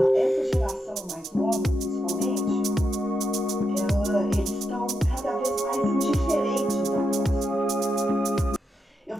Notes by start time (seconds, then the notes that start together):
0.53 A#4 D#5 F#5 C#6, kick, shaker
0.69 shaker
0.97 shaker
1.09 shaker
1.25 shaker
1.34 G#3 C#4
1.39 F#4
1.53 shaker
1.65 kick, shaker
1.81 shaker
2.09 shaker
2.20 G#3 C#4 F#4, shaker
2.37 shaker
2.47 G#3 C#4 F#4
2.65 shaker
2.77 kick, shaker
2.93 shaker
3.21 shaker
3.34 shaker
3.49 shaker
3.60 G#3 C#4 F#4
3.77 shaker
3.89 kick, shaker
4.02 G#3 C#4 F#4, shaker
4.32 kick, shaker
4.46 shaker
4.61 shaker
4.89 shaker
5.01 G#4 C#5 F5 C#6, kick, shaker
5.17 shaker
5.45 shaker
5.58 shaker
5.73 shaker
5.83 G#3 C#4
5.87 F4
6.01 shaker
6.13 kick, shaker
6.29 shaker
6.57 shaker
6.68 G#3 C#4 F4, shaker
6.85 shaker
6.96 G#3 C#4 F4
7.13 shaker
7.25 D#6, kick, shaker
7.42 shaker
7.70 shaker
7.82 shaker
7.98 shaker
8.09 G#3 C#4 F4
8.26 shaker
8.38 kick, shaker
8.52 G#3 C#4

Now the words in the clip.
essa geração mais nova, principalmente, ela, eles estão cada vez mais indiferentes ao próximo. Eu